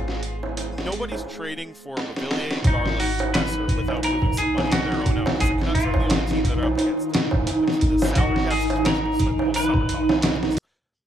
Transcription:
0.00 1.23 G#1 medium
0.00 1.27 B3 medium
0.00 0.19 F4 medium
0.00 1.27 G#4 medium
0.08 snare soft
0.08 darbuka tek soft
0.23 closed hi-hat medium
0.43 darbuka tek medium
0.57 closed hi-hat medium
0.57 darbuka tek medium
0.78 snare soft
0.78 darbuka tek soft
0.92 closed hi-hat medium
1.12 darbuka tek medium
1.97 snare medium
2.16 snare medium
2.31 snare medium
2.51 snare medium
2.64 3.70 G#1 medium
2.64 10.58 D#4 medium
2.64 2.99 D#4 loud
2.64 kick loud
2.64 closed hi-hat medium
2.64 darbuka tek medium
2.85 snare soft
2.85 darbuka tek soft
3.00 3.31 F#4 loud
3.00 open hi-hat medium
3.19 closed hi-hat soft
3.19 darbuka tek medium
3.34 4.04 B4 loud
3.34 snare loud
3.34 closed hi-hat medium
3.34 darbuka tek medium
3.54 darbuka tek soft
3.68 4.39 A#1 medium
3.68 kick medium
3.68 closed hi-hat medium
3.88 darbuka tek medium
4.03 4.38 A#4 loud
4.03 closed hi-hat medium
4.03 darbuka tek medium
4.22 kick medium
4.22 darbuka tek soft
4.37 5.38 B1 medium
4.37 4.73 G#4 loud
4.37 closed hi-hat medium
4.58 snare medium
4.58 darbuka tek medium
4.71 5.43 F#4 loud
4.71 snare loud
4.71 closed hi-hat medium
4.71 darbuka tek medium
4.92 snare soft
4.92 darbuka tek soft
5.06 kick loud
5.06 closed hi-hat medium
5.26 snare medium
5.26 darbuka tek medium
5.40 5.91 G#1 medium
5.40 5.50 G#4 loud
5.40 kick loud
5.40 closed hi-hat medium
5.40 darbuka tek medium
5.60 snare soft
5.60 darbuka tek soft
5.75 7.77 F4 medium
5.75 kick loud
5.75 closed hi-hat medium
5.94 6.46 G#1 medium
5.94 darbuka tek medium
6.09 snare loud
6.09 closed hi-hat medium
6.09 darbuka tek medium
6.29 snare medium
6.29 darbuka tek soft
6.44 6.75 A#1 medium
6.44 kick medium
6.44 closed hi-hat medium
6.63 darbuka tek medium
6.78 closed hi-hat medium
6.78 darbuka tek medium
6.98 darbuka tek soft
7.14 snare loud
7.14 closed hi-hat medium
7.31 kick loud
7.31 darbuka tek medium
7.47 closed hi-hat medium
7.47 darbuka tek medium
7.67 snare soft
7.67 darbuka tek soft
7.81 8.12 G#1 loud
7.81 closed hi-hat medium
8.02 snare soft
8.02 darbuka tek medium
8.15 9.22 G#1 loud
8.15 8.52 F#4 loud
8.15 kick loud
8.15 closed hi-hat medium
8.15 darbuka tek medium
8.35 snare soft
8.35 darbuka tek soft
8.50 8.83 G#4 medium
8.50 open hi-hat medium
8.70 closed hi-hat soft
8.70 darbuka tek medium
8.85 9.50 A#4 loud
8.85 snare loud
8.85 closed hi-hat medium
8.85 darbuka tek medium
9.05 darbuka tek soft
9.19 9.91 A#1 medium
9.19 kick medium
9.19 closed hi-hat medium
9.39 darbuka tek medium
9.54 10.58 B4 loud
9.54 closed hi-hat medium
9.54 darbuka tek medium
9.74 kick loud
9.74 darbuka tek soft
9.89 10.58 B1 medium
9.89 closed hi-hat medium
10.09 snare soft
10.09 darbuka tek medium
10.22 snare loud
10.22 closed hi-hat medium
10.22 darbuka tek medium
10.43 snare soft
10.43 darbuka tek soft

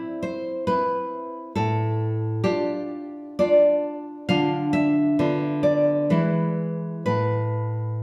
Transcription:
0.00 0.67 C4 soft
0.00 0.67 E4 soft
0.00 0.19 D5 medium
0.23 0.66 C5 medium
0.67 1.52 C4 soft
0.67 1.52 E4 soft
0.67 1.52 B4 medium
1.55 2.41 A2 medium
1.55 2.39 A4 medium
2.44 3.38 D4 soft
2.44 3.39 F4 medium
2.44 3.34 G4 medium
3.39 4.25 D4 soft
3.39 4.25 F4 soft
3.39 4.25 D5 medium
4.29 5.16 D3 medium
4.29 5.14 D4 soft
4.29 5.15 F4 soft
4.29 4.71 F5 medium
4.73 5.60 E5 medium
5.19 6.08 D3 medium
5.19 6.07 B3 soft
5.19 6.07 F4 medium
5.63 6.08 D5 medium
6.10 7.03 E3 medium
6.10 7.02 G#3 soft
6.10 7.03 E4 soft
6.10 7.02 B4 medium
7.06 8.02 A2 medium
7.06 8.00 B4 medium

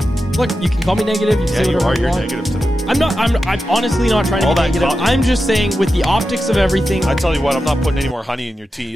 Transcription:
0.00 0.34 F#1 medium
0.00 1.27 F#3 medium
0.00 1.33 F#3 medium
0.00 1.27 G#3 medium
0.00 1.33 A#3 medium
0.00 1.30 B3 medium
0.00 1.31 D#4 medium
0.00 1.27 G#4 medium
0.00 1.33 G#4 loud
0.00 0.62 A#4 loud
0.00 1.27 A#5 medium
0.00 kick loud
0.00 shaker soft
0.17 open hi-hat soft
0.17 shaker soft
0.33 0.44 D#2 medium
0.33 shaker medium
0.50 open hi-hat medium
0.50 low conga medium
0.50 shaker soft
0.65 kick loud
0.65 shaker soft
0.82 0.93 G#1 medium
0.82 finger snap medium
0.82 open hi-hat soft
0.82 shaker soft
0.98 1.31 C#5 medium
0.98 low conga medium
0.98 shaker medium
1.15 open hi-hat medium
1.15 shaker soft
1.29 1.71 B1 medium
1.29 1.75 F3 medium
1.29 1.76 B3 medium
1.29 8.11 B3 medium
1.29 1.76 C#4 medium
1.29 6.49 C#4 medium
1.29 6.49 D#4 medium
1.29 1.76 D#4 medium
1.29 1.77 B4 loud
1.29 2.62 B4 loud
1.29 kick loud
1.29 shaker soft
1.47 open hi-hat medium
1.47 shaker soft
1.64 shaker medium
1.79 2.20 B1 medium
1.79 1.92 F3 loud
1.79 1.92 B3 medium
1.79 1.93 C#4 medium
1.79 1.93 D#4 medium
1.79 1.93 A#4 loud
1.79 open hi-hat medium
1.79 shaker soft
1.96 finger snap medium
1.96 kick loud
1.96 shaker soft
2.13 open hi-hat soft
2.29 shaker medium
2.45 2.56 F#1 medium
2.45 open hi-hat medium
2.45 shaker soft
2.61 3.88 G#4 medium
2.61 kick loud
2.61 shaker soft
2.79 shaker soft
2.93 3.05 F#1 medium
2.93 shaker medium
3.10 open hi-hat medium
3.10 low conga medium
3.10 shaker soft
3.26 kick loud
3.26 shaker soft
3.43 3.54 B1 medium
3.43 finger snap medium
3.60 shaker medium
3.76 open hi-hat medium
3.76 shaker soft
3.90 4.32 B1 loud
3.90 4.36 F3 medium
3.90 4.37 B3 medium
3.90 4.37 C#4 medium
3.90 4.37 D#4 medium
3.90 4.17 F#4 loud
3.90 4.37 A#4 loud
3.90 kick loud
3.90 shaker soft
4.08 open hi-hat soft
4.08 shaker soft
4.19 4.25 F#4 medium
4.24 4.86 F4 medium
4.24 low conga medium
4.24 shaker medium
4.40 4.81 B1 medium
4.40 4.53 F3 medium
4.40 4.53 B3 medium
4.40 4.54 C#4 medium
4.40 4.54 D#4 medium
4.40 4.54 A#4 loud
4.40 open hi-hat medium
4.40 shaker soft
4.57 finger snap medium
4.57 kick loud
4.57 shaker soft
4.73 open hi-hat soft
4.90 6.16 F4 medium
4.90 shaker medium
5.06 5.17 F#1 medium
5.06 open hi-hat medium
5.06 shaker soft
5.22 kick loud
5.22 shaker soft
5.40 shaker soft
5.55 5.66 F#1 medium
5.55 shaker medium
5.71 open hi-hat medium
5.71 shaker soft
5.87 kick loud
5.87 shaker soft
6.04 6.15 B1 medium
6.04 finger snap medium
6.20 6.54 C#5 loud
6.20 low conga medium
6.20 shaker medium
6.37 open hi-hat medium
6.37 shaker soft
6.51 6.93 C#2 medium
6.51 8.11 C#3 medium
6.51 6.97 F3 medium
6.51 6.98 B3 medium
6.51 6.98 C#4 medium
6.51 8.11 D#4 medium
6.51 6.98 D#4 medium
6.51 8.11 F4 medium
6.51 6.98 B4 loud
6.51 7.88 B4 loud
6.51 8.11 A#5 loud
6.51 kick loud
6.51 shaker soft
6.69 open hi-hat soft
6.69 shaker soft
6.86 shaker medium
7.01 7.42 C#2 medium
7.01 7.14 F3 loud
7.01 7.14 B3 medium
7.01 7.14 C#4 medium
7.01 7.14 D#4 medium
7.01 7.15 A#4 loud
7.01 open hi-hat medium
7.01 shaker soft
7.18 finger snap medium
7.18 kick loud
7.18 shaker soft
7.35 open hi-hat soft
7.52 shaker medium
7.67 8.11 B1 medium
7.67 open hi-hat medium
7.67 shaker soft
7.83 8.11 G#4 medium
7.83 kick loud
7.83 shaker soft
8.01 shaker soft

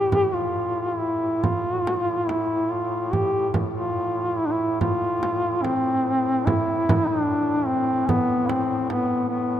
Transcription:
0.00 9.59 A2 soft
0.00 0.35 G4 medium
0.12 frame drum medium
0.34 1.00 F4 medium
0.98 1.44 E4 medium
1.43 2.30 F4 medium
1.43 frame drum medium
1.87 frame drum medium
2.28 2.72 E4 medium
2.28 frame drum soft
2.70 3.13 F4 medium
3.12 3.48 G4 medium
3.12 frame drum medium
3.54 frame drum medium
3.74 4.40 F4 medium
4.38 4.47 E4 medium
4.46 4.53 D4 medium
4.52 4.80 E4 medium
4.81 5.64 F4 medium
4.81 frame drum medium
5.23 frame drum medium
5.63 6.48 C4 medium
5.63 frame drum soft
6.46 7.08 E4 medium
6.46 frame drum medium
6.89 frame drum medium
7.07 7.69 D4 medium
7.67 8.10 C4 medium
8.08 8.50 B3 medium
8.08 frame drum medium
8.48 8.89 C4 medium
8.48 frame drum medium
8.90 9.27 B3 medium
8.90 frame drum soft
9.29 9.59 B3 medium

